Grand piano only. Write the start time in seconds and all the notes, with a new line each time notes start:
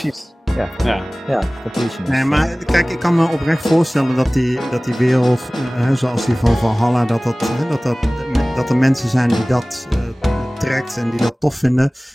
Already playing: A#2 A#3 C#4 F4 G#4 A#4
0.77 A#3 C#4 E4 F#4
0.81 G#4
0.88 A#4
2.66 B2 A#3 B3 D#4 F#4
2.70 A#4
4.55 C#3 B3 C#4 F4 G#4
4.60 B4
6.45 F#3 A#3 F4 G4 C#5
6.54 G#4
7.40 A#2 A#3 D4 F4 G#4 A#4
8.32 D#3 F#3 C#4 D#4 F5
8.37 G#4
10.22 G#2 G#3 B3 E4 F#4
10.26 B4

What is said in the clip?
Precies. Ja. Ja. Ja, completionist. Nee, maar kijk, ik kan me oprecht voorstellen dat die, dat die wereld, uh, zoals die van Valhalla, dat, dat, hè, dat, dat, dat er mensen zijn die dat uh, trekt en die dat tof vinden.